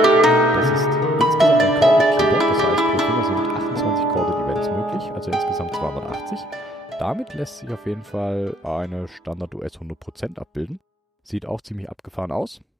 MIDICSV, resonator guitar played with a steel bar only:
0, 0, Header, 1, 2, 480
1, 0, Start_track
1, 0, Tempo, 781861
1, 872, Time_signature, 12, 3, 24, 8
1, 7773, End_track
2, 0, Start_track
2, 0, Title_t, "Resonator guitar played with a steel bar"
2, 0, Program_c, 0, 25
2, 25, Note_on_c, 0, 67, 108
2, 144, Note_on_c, 0, 63, 108
2, 145, Note_off_c, 0, 67, 0
2, 381, Note_off_c, 0, 63, 0
2, 740, Note_on_c, 0, 83, 90
2, 861, Note_on_c, 0, 76, 96
2, 862, Note_off_c, 0, 83, 0
2, 978, Note_off_c, 0, 76, 0
2, 981, Note_on_c, 0, 74, 90
2, 1103, Note_off_c, 0, 74, 0
2, 1117, Note_on_c, 0, 76, 91
2, 1225, Note_off_c, 0, 76, 0
2, 1228, Note_on_c, 0, 74, 82
2, 1345, Note_on_c, 0, 67, 95
2, 1346, Note_off_c, 0, 74, 0
2, 1465, Note_off_c, 0, 67, 0
2, 1475, Note_on_c, 0, 64, 93
2, 1590, Note_off_c, 0, 64, 0
2, 1592, Note_on_c, 0, 67, 88
2, 1705, Note_on_c, 0, 64, 99
2, 1708, Note_off_c, 0, 67, 0
2, 1825, Note_off_c, 0, 64, 0
2, 1834, Note_on_c, 0, 64, 104
2, 2299, Note_off_c, 0, 64, 0
2, 3270, Note_on_c, 0, 79, 101
2, 3504, Note_off_c, 0, 79, 0
2, 3521, Note_on_c, 0, 83, 98
2, 3750, Note_off_c, 0, 83, 0
2, 3767, Note_on_c, 0, 79, 92
2, 3993, Note_off_c, 0, 79, 0
2, 4005, Note_on_c, 0, 74, 93
2, 4232, Note_off_c, 0, 74, 0
2, 4245, Note_on_c, 0, 76, 88
2, 4472, Note_off_c, 0, 76, 0
2, 4480, Note_on_c, 0, 74, 86
2, 4710, Note_off_c, 0, 74, 0
2, 4723, Note_on_c, 0, 67, 80
2, 4951, Note_off_c, 0, 67, 0
2, 4959, Note_on_c, 0, 71, 87
2, 5190, Note_off_c, 0, 71, 0
2, 5198, Note_on_c, 0, 67, 90
2, 5428, Note_on_c, 0, 64, 94
2, 5429, Note_off_c, 0, 67, 0
2, 5897, Note_off_c, 0, 64, 0
2, 7773, End_track
0, 0, End_of_file